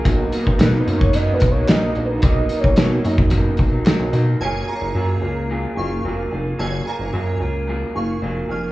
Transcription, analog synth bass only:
X:1
M:4/4
L:1/16
Q:1/4=110
K:F#
V:1 name="Analog synth bass" clef=bass
B,,,2 z B,,, B,,2 F,,4 B,,,2 A,,,2 A,,,2 | B,,,2 z B,,, B,,2 F,,4 B,,,2 B,,, B,,, B,,2 | F,,,2 z F,,, F,,2 C,,4 F,,,2 E,,,2 E,,,2 | F,,,2 z F,,, F,,2 C,,4 F,,,2 E,,,2 E,,,2 |]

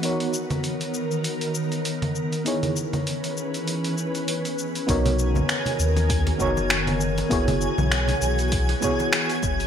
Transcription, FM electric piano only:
X:1
M:4/4
L:1/8
Q:"Swing 16ths" 1/4=99
K:B
V:1 name="FM electric piano"
[B,DFAc]8 | [B,DEGc]8 | [B,DFAc]4- [B,DFAc] [B,DFAc]3 | [B,EFGc]4- [B,EFGc] [B,EFGc]3 |]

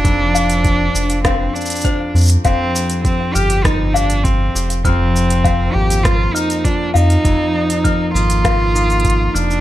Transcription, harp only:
X:1
M:4/4
L:1/8
Q:1/4=100
K:Fdor
V:1 name="Harp"
F,, C D C D C F C | F,, G C G C G F G | F,, C B, C B, C F C | F,, E B, E B, E F2 |]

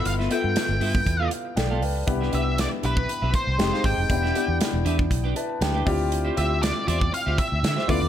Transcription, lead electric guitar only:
X:1
M:4/4
L:1/8
Q:"Swing 16ths" 1/4=119
K:Ddor
V:1 name="Lead electric guitar"
f g4 z3 | z e d B2 c2 g- | g2 z6 | z e d d f e2 d |]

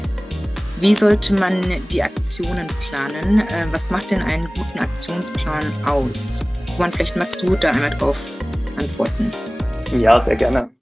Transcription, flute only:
X:1
M:4/4
L:1/16
Q:1/4=113
K:Ebmix
V:1 name="Flute"
z16 | z2 g2 B2 B8 b2- | b2 a2 c2 c8 z2 | z4 e3 d f4 e3 z |
z4 e3 d e2 e2 g3 z |]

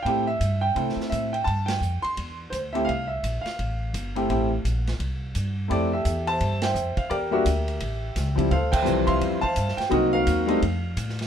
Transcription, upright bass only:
X:1
M:4/4
L:1/8
Q:"Swing" 1/4=170
K:F
V:1 name="Upright bass" clef=bass
A,,2 G,,2 C, z A,,2 | G,,2 F,, z E,,2 D,,2 | C,,2 B,,, z A,,,2 G,,,2 | A,,,2 B,,,2 C,,2 G,,2 |
F,,2 E,,2 G,,2 F,, z | E,,2 D,,2 A,,,2 ^C,,2 | D,,2 C,,2 E,,2 G,, z | C,,2 _E,,2 F,,2 A,,2 |]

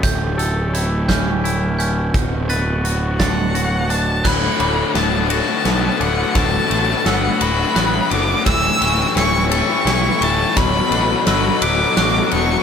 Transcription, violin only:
X:1
M:6/8
L:1/8
Q:3/8=57
K:D
V:1 name="Violin"
z6 | z3 f2 a | b2 a a2 f | a2 f b2 d' |
e'2 c' c'2 a | b2 b d'2 c' |]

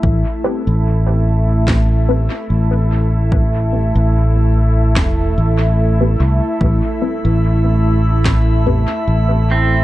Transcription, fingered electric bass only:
X:1
M:4/4
L:1/16
Q:"Swing 16ths" 1/4=73
K:Am
V:1 name="Fingered electric bass" clef=bass
A,,, z2 A,,,8 z A,,,4- | A,,,3 A,,,4- A,,, E,,,2 A,,,4 C,, z | A,,, z2 A,,,8 z A,,,4 |]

